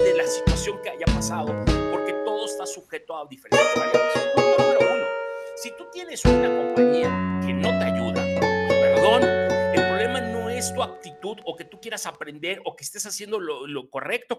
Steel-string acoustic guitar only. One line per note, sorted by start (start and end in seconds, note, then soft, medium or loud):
0.00 0.43 F#3 medium
0.00 1.67 D#4 soft
0.00 1.68 B4 medium
0.27 1.65 A4 soft
0.47 1.03 F#3 medium
1.07 1.47 A2 medium
1.47 1.66 G#2 medium
1.67 2.19 F#2 medium
1.67 2.70 D#4 soft
1.67 2.70 G#4 medium
1.67 2.70 C#5 medium
3.52 3.73 A#4 medium
3.52 3.74 D#5 medium
3.75 3.93 A#4 medium
3.75 3.93 D#5 medium
3.94 4.16 A#4 medium
3.94 4.15 D#5 medium
4.15 4.22 G#4 medium
4.15 4.37 C#5 medium
4.37 4.51 G#4 medium
4.37 4.57 C#5 medium
4.58 4.70 G#4 medium
4.58 4.81 C#5 medium
4.80 6.24 A#4 medium
6.25 6.97 G2 medium
6.25 6.75 B3 medium
6.25 7.00 F4 medium
6.25 7.01 A4 medium
6.76 7.04 B3 medium
7.02 10.83 F#2 medium
7.02 10.84 F#3 medium
7.63 8.16 E5 medium
8.16 8.42 C#5 medium
8.36 8.41 E5 medium
8.42 8.95 A4 medium
8.42 8.69 G#5 medium
8.70 9.86 C#5 medium
8.96 9.48 A4 medium
9.22 9.46 F#4 medium
9.50 12.16 A4 medium
9.77 12.01 F#4 loud